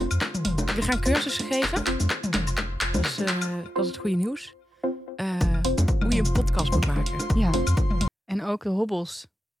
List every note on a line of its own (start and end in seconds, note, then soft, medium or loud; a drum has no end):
0.00 3.52 F4 medium
0.00 3.52 C5 loud
0.00 3.52 C6 medium
0.11 0.18 F2 medium
0.11 high woodblock medium
0.11 shaker soft
0.21 kick loud
0.21 clap medium
0.21 low bongo soft
0.34 mid tom medium
0.34 shaker soft
0.45 0.87 F1 medium
0.45 mid tom medium
0.45 open hi-hat medium
0.45 high woodblock soft
0.58 low bongo medium
0.58 shaker medium
0.68 kick loud
0.68 clap medium
0.82 low bongo soft
0.82 high woodblock medium
0.82 shaker soft
0.92 1.07 F1 loud
0.92 open hi-hat loud
0.92 high woodblock medium
1.05 1.13 F2 medium
1.05 1.11 C4 medium
1.05 1.11 F4 medium
1.05 1.11 C5 medium
1.05 shaker medium
1.16 kick loud
1.16 clap medium
1.16 low bongo medium
1.29 high woodblock soft
1.29 shaker soft
1.39 open hi-hat medium
1.39 low bongo soft
1.53 shaker medium
1.63 1.81 F1 medium
1.63 kick loud
1.63 clap medium
1.63 high woodblock medium
1.76 low bongo medium
1.76 high woodblock medium
1.76 shaker soft
1.87 1.96 F1 medium
1.87 1.99 C4 medium
1.87 1.99 F4 medium
1.87 1.99 C5 medium
1.87 clap medium
1.87 open hi-hat loud
2.00 2.07 F2 medium
2.00 low bongo soft
2.00 shaker medium
2.10 kick loud
2.10 clap medium
2.10 high woodblock soft
2.24 mid tom medium
2.24 shaker soft
2.34 2.76 F1 medium
2.34 clap medium
2.34 mid tom loud
2.34 open hi-hat medium
2.34 low bongo medium
2.47 high woodblock medium
2.47 shaker soft
2.57 kick loud
2.57 clap medium
2.57 low bongo soft
2.57 high woodblock medium
2.81 2.96 F1 loud
2.81 clap medium
2.81 open hi-hat loud
2.94 3.02 F2 medium
2.94 3.00 C4 medium
2.94 3.00 F4 medium
2.94 3.00 C5 medium
2.94 mid tom medium
2.94 low bongo medium
2.94 high woodblock soft
2.94 shaker medium
3.05 kick loud
3.05 clap medium
3.18 low bongo soft
3.18 shaker soft
3.28 clap medium
3.28 open hi-hat medium
3.28 high woodblock medium
3.41 high woodblock medium
3.41 shaker soft
3.76 3.87 C4 medium
3.76 3.87 F4 medium
3.76 3.87 C5 medium
4.83 4.89 C4 medium
4.83 4.89 F4 medium
4.83 4.89 C5 medium
5.41 5.59 F1 medium
5.41 8.08 F4 medium
5.41 kick loud
5.41 low bongo soft
5.41 shaker soft
5.54 high woodblock soft
5.64 5.74 F1 medium
5.64 5.76 C4 medium
5.64 5.76 F4 medium
5.64 8.08 C5 medium
5.64 5.76 C5 loud
5.64 open hi-hat loud
5.78 5.85 F2 medium
5.78 low bongo medium
5.78 shaker medium
5.88 kick loud
5.88 shaker soft
5.98 8.08 C6 loud
5.98 mid tom medium
5.98 low bongo soft
5.98 high woodblock medium
6.12 6.54 F1 medium
6.12 mid tom medium
6.12 open hi-hat medium
6.25 shaker medium
6.35 kick loud
6.35 low bongo medium
6.35 high woodblock soft
6.35 shaker soft
6.59 6.74 F1 loud
6.59 open hi-hat loud
6.59 low bongo soft
6.72 6.80 F2 medium
6.72 6.78 C4 medium
6.72 6.78 F4 medium
6.72 6.78 C5 medium
6.72 mid tom medium
6.72 shaker medium
6.83 finger snap loud
6.83 kick loud
6.83 high woodblock medium
6.83 shaker soft
6.96 low bongo medium
7.06 open hi-hat medium
7.19 low bongo soft
7.19 high woodblock soft
7.19 shaker medium
7.30 7.48 F1 loud
7.30 kick loud
7.30 shaker soft
7.53 7.63 F1 medium
7.53 7.65 C4 medium
7.53 7.65 F4 medium
7.53 7.65 C5 medium
7.53 open hi-hat loud
7.53 low bongo medium
7.67 7.74 F2 medium
7.67 high woodblock medium
7.67 shaker medium
7.77 kick loud
7.77 low bongo soft
7.77 shaker soft
7.90 mid tom medium
8.01 8.08 F1 medium
8.01 mid tom medium
8.01 open hi-hat medium
8.01 high woodblock soft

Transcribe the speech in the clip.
We gaan cursussen geven. Dat is, eh, dat is het goede nieuws. Eh, hoe je een podcast moet maken. Ja. En ook de hobbels